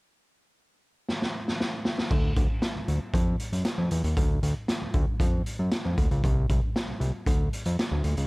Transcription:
<<
  \new Staff \with { instrumentName = "Analog synth bass" } { \clef bass \time 4/4 \key c \lydian \tempo 4 = 116 r1 | d,8 d,16 r8 d,16 d,16 r16 f,8 r16 fis,16 r16 f,16 e,16 ees,16 | d,8 d,16 r8 d,16 d,16 r16 f,8 r16 fis,16 r16 f,16 d,16 cis,16 | c,8 c,16 r8 c,16 c,16 r16 d,8 r16 f,16 r16 d,16 d,16 cis,16 | }
  \new DrumStaff \with { instrumentName = "Drums" } \drummode { \time 4/4 r4 r4 sn16 sn8 sn16 sn8 sn16 sn16 | <cymc bd>8 <hh bd>8 <hh sn>8 hh8 <hh bd>8 hh16 hh16 <hh sn>8 hh16 hh16 | <hh bd>8 hh8 <hh sn>8 <hh bd>8 <hh bd>8 hh8 <hh sn>8 <hh bd>16 hh16 | <hh bd>8 <hh bd>8 <hh sn>8 hh8 <hh bd>8 hh16 hh16 <hh sn>8 hh16 hh16 | }
>>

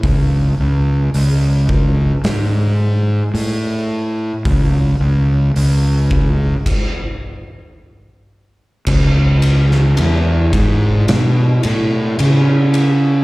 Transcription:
<<
  \new Staff \with { instrumentName = "Fingered electric bass" } { \clef bass \time 4/4 \key cis \minor \tempo 4 = 54 cis,8 cis,8 cis,4 gis,4 a,4 | cis,8 cis,8 cis,4 r2 | cis,4 e,8 gis,8 b,8 a,8 cis4 | }
  \new DrumStaff \with { instrumentName = "Drums" } \drummode { \time 4/4 <hho bd>4 hho8 bd8 <hho sn>4 hho4 | <hho bd>4 hho8 bd8 <cymc bd>4 r4 | <cymc bd>8 cymr16 sn16 cymr8 <bd cymr>8 <cymr sn>8 cymr8 cymr8 cymr8 | }
>>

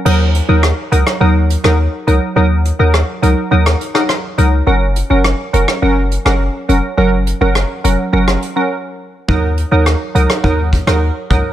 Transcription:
<<
  \new Staff \with { instrumentName = "Synth pluck" } { \time 4/4 \key ees \minor \tempo 4 = 104 <ges ees' bes'>16 r8 <ges ees' bes'>8. <ges ees' bes'>8 <ges ees' bes'>8. <ges ees' bes'>8. <ges ees' bes'>8 | <ges ees' bes'>16 r8 <ges ees' bes'>8. <ges ees' bes'>8 <ges ees' bes'>8. <ges ees' bes'>16 r8 <ges ees' bes'>16 r16 | <ges des' bes'>16 r8 <ges des' bes'>8. <ges des' bes'>8 <ges des' bes'>8. <ges des' bes'>8. <ges des' bes'>8 | <ges des' bes'>16 r8 <ges des' bes'>8. <ges des' bes'>8 <ges des' bes'>8. <ges des' bes'>16 r4 |
<ges ees' bes'>16 r8 <ges ees' bes'>8. <ges ees' bes'>8 <ges ees' bes'>8. <ges ees' bes'>8. <ges ees' bes'>8 | }
  \new Staff \with { instrumentName = "808-style bass" } { \clef bass \time 4/4 \key ees \minor ees,8. ees,8 r16 des,16 r16 ees,8. ees,8 r16 des,16 r16 | ees,8. ees,8 r16 des,16 r16 ees,8 r4 des,8 | ges,,8. ges,,8 r16 f,,16 r16 ges,,8. ges,,8 r16 f,,16 r16 | ges,,8. ges,,8 r16 f,,16 r16 ges,,8 r4. |
ees,8. ees,8 r16 des,16 r16 ees,8. ees,8 r16 des,16 r16 | }
  \new DrumStaff \with { instrumentName = "Drums" } \drummode { \time 4/4 cymc8 hh8 ss8 hh16 ss16 r8 hh16 ss16 r8 hh8 | r8 hh8 ss8 hh8 r16 ss16 hh16 ss16 ss8 hh8 | r8 hh8 ss8 hh16 ss16 r8 hh16 ss16 r8 hh8 | r8 hh8 ss8 hh8 r16 ss16 hh8 r4 |
bd8 hh8 ss8 hh16 ss16 bd8 <hh bd>16 ss16 r8 <hh bd>8 | }
>>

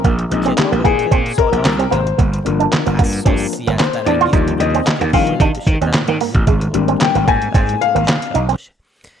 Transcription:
<<
  \new Staff \with { instrumentName = "Grand piano" } { \time 4/4 \key ees \major \tempo 4 = 112 r4 g'8 aes'4 bes'4 c''8 | r2. c''8 d''8~ | d''8 ees''4 f''8 r2 | r4 g''8 aes''4 f''4 ees''8 | }
  \new Staff \with { instrumentName = "Grand piano" } { \time 4/4 \key ees \major r8 <aes c' ees'>4. r2 | r8 <f bes d'>4. <f bes d'>8 r4. | <f g d'>8 r4 <f g d'>8 r2 | r8 <g bes c' d'>2.~ <g bes c' d'>8 | }
  \new Staff \with { instrumentName = "Clean electric guitar" } { \time 4/4 \key ees \major bes16 r8 c'16 r16 bes16 bes16 r16 c'16 r8 bes16 r16 c'16 bes16 r16 | bes16 r8 d'16 r16 bes16 bes16 r16 c'16 r8 bes16 r8 d'16 f'16 | ees'16 r8 c'16 r16 bes16 c'16 r16 d'16 r8 c'16 r16 bes16 bes16 r16 | aes16 r8 c'16 r16 bes16 bes16 r16 c'16 r8 bes16 r8 ees'16 c'16 | }
  \new Staff \with { instrumentName = "Slap bass" } { \clef bass \time 4/4 \key ees \major bes,,8 bes,,8 r16 bes,,16 bes,8 bes,8 r16 bes,,16 c,8 aes,,8 | g,,8 g,,8 r16 g,,16 g,8 g,8 r16 g,,16 r8 fes,8 | ees,8 ees,8 r16 ees,16 ees8 ees16 r16 ees16 ees,16 r16 ees16 r16 a,,16 | aes,,8 aes,,8 r16 aes,,16 aes,8 aes,8 r16 aes,,16 r8 ces,8 | }
  \new DrumStaff \with { instrumentName = "Drums" } \drummode { \time 4/4 <hh bd>16 hh16 hh16 hh16 <hc hh sn>16 hh16 <hh bd>16 hh16 <hh bd>16 hh16 <hh bd>16 hh16 <hc hh sn>16 hh16 hh16 hh16 | <hh bd>16 hh16 hh16 hh16 <hc hh sn>16 hh16 <hh bd>16 hh16 <hh bd>16 hh16 hh16 hh16 <hc hh sn>16 hh16 hh16 hh16 | <hh bd>16 hh16 hh16 hh16 <hc hh sn>16 hh16 <hho bd>16 hh16 <hh bd>16 hh16 <hh bd>16 hh16 <hc hh sn>16 hh16 hho16 <hh bd>16 | <hh bd>16 hh16 hh16 hh16 <hc hh sn>16 hh16 <hh bd>16 hh16 <hh bd>16 hh16 hh16 hh16 <hc hh sn>16 hh16 hh16 hh16 | }
>>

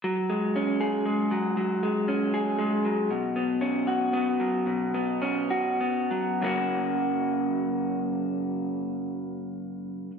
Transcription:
\new Staff \with { instrumentName = "Clean electric guitar" } { \time 3/4 \key fis \major \tempo 4 = 110 fis8 gis8 cis'8 gis'8 gis8 fis8 | fis8 gis8 cis'8 gis'8 gis8 fis8 | b,8 b8 cis'8 fis'8 b8 fis8 | b,8 b8 cis'8 fis'8 b8 fis8 |
<fis, cis fis ais cis' fis'>2.~ | <fis, cis fis ais cis' fis'>2. | }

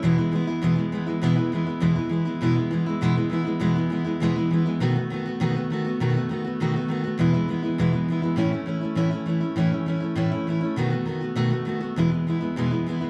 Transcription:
\new Staff \with { instrumentName = "Steel-string acoustic guitar" } { \time 4/4 \key e \major \tempo 4 = 201 <e, b, e gis b e'>8 <e gis b e'>8 <e gis b e'>8 <e gis b e'>8 <e, b, e gis b e'>8 <e gis b e'>8 <e gis b e'>8 <e gis b e'>8 | <e, b, e gis b e'>8 <e gis b e'>8 <e gis b e'>8 <e gis b e'>8 <e, b, e gis b e'>8 <e gis b e'>8 <e gis b e'>8 <e gis b e'>8 | <e, b, e gis b e'>8 <e gis b e'>8 <e gis b e'>8 <e gis b e'>8 <e, b, e gis b e'>8 <e gis b e'>8 <e gis b e'>8 <e gis b e'>8 | <e, b, e gis b e'>8 <e gis b e'>8 <e gis b e'>8 <e gis b e'>8 <e, b, e gis b e'>8 <e gis b e'>8 <e gis b e'>8 <e gis b e'>8 |
<b, dis a b fis'>8 <a b fis'>8 <dis a b fis'>8 <a b fis'>8 <b, dis a b fis'>8 <a b fis'>8 <dis a b fis'>8 <a b fis'>8 | <b, dis a b fis'>8 <a b fis'>8 <dis a b fis'>8 <a b fis'>8 <b, dis a b fis'>8 <a b fis'>8 <dis a b fis'>8 <a b fis'>8 | <e, b, e gis b e'>8 <e gis b e'>8 <e gis b e'>8 <e gis b e'>8 <e, b, e gis b e'>8 <e gis b e'>8 <e gis b e'>8 <e gis b e'>8 | <a, e a cis' e'>8 <a cis' e'>8 <e a cis' e'>8 <a cis' e'>8 <a, e a cis' e'>8 <a cis' e'>8 <e a cis' e'>8 <a cis' e'>8 |
<a, e a cis' e'>8 <a cis' e'>8 <e a cis' e'>8 <a cis' e'>8 <a, e a cis' e'>8 <a cis' e'>8 <e a cis' e'>8 <a cis' e'>8 | <b, dis a b fis'>8 <a b fis'>8 <dis a b fis'>8 <a b fis'>8 <b, dis a b fis'>8 <a b fis'>8 <dis a b fis'>8 <a b fis'>8 | <e, b, e gis b e'>8 <e gis b e'>8 <e gis b e'>8 <e gis b e'>8 <e, b, e gis b e'>8 <e gis b e'>8 <e gis b e'>8 <e gis b e'>8 | }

